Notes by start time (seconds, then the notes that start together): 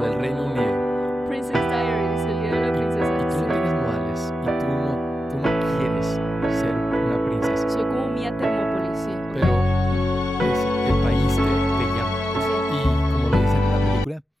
Already playing: D2 D3 B3 D4 G4 B4
0.56 B3 D4 G4 B4
1.53 E2 E3 B3 E4 G4 B4
2.51 B3 E4 G4 B4
3.00 B3 E4 G4 C#5
3.49 B3 E4 G4 C#5
4.46 B3 E4 G4 D5
5.44 A1 A2 C#4 E4 A4 B4
6.42 C#4 E4 A4 C#5
6.91 C#4 E4 A4 B4
7.42 C#4 E4 A4 B4
8.42 C#4 E4 A4 C#5 E5
9.42 F#1 F#2 F#4 A4 C#5 F#5 C#6
9.92 C#4
10.40 A3 C#4 F#4 B4
10.89 F#1 F#3 A3 C#4
11.38 C#4 A4 E5
12.35 C#4 A4
12.84 D2
13.32 G1 G3 A3 B3 D4 A4 B4 D5 G5 B5
13.82 D4